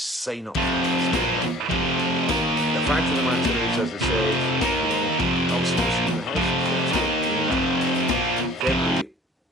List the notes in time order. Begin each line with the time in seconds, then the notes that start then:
0.54 F2 C3 F3, kick, ride, tambourine
0.72 tambourine
0.84 ride, tambourine
0.99 tambourine
1.12 A#2 F3 A#3, kick, snare, ride, tambourine
1.42 muted distorted electric guitar stroke, ride, tambourine
1.69 F2 C3 F3, kick, ride
1.99 ride, tambourine
2.16 tambourine
2.29 D#3 A#3 D#4, kick, snare, ride, tambourine
2.57 ride, tambourine
2.86 F2 C3 F3, kick, ride, tambourine
3.01 tambourine
3.15 ride, tambourine
3.31 tambourine
3.44 A#2 F3 A#3, kick, snare, ride, tambourine
3.73 muted distorted electric guitar stroke, ride, tambourine
4.01 F2 C3 F3, kick, ride
4.32 ride, tambourine
4.61 D#3 A#3 D#4, kick, snare, ride, tambourine
4.91 ride, tambourine
5.19 F2 C3 F3, kick, ride, tambourine
5.36 tambourine
5.49 ride, tambourine
5.65 tambourine
5.77 A#2 F3 A#3, kick, snare, ride, tambourine
6.07 muted distorted electric guitar stroke, ride, tambourine
6.35 F2 C3 F3, kick, ride
6.64 ride, tambourine
6.79 tambourine
6.92 D#3 A#3 D#4, kick, snare, ride, tambourine
7.23 ride, tambourine
7.50 F2 C3 F3, kick, ride
7.55 tambourine
7.81 ride, tambourine
7.95 tambourine
8.08 A#2 F3 A#3, kick, snare, ride, tambourine
8.37 muted distorted electric guitar stroke, ride, tambourine
8.50 tambourine
8.64 kick, ride, tambourine
8.69 F2 C3 F3
8.94 ride, tambourine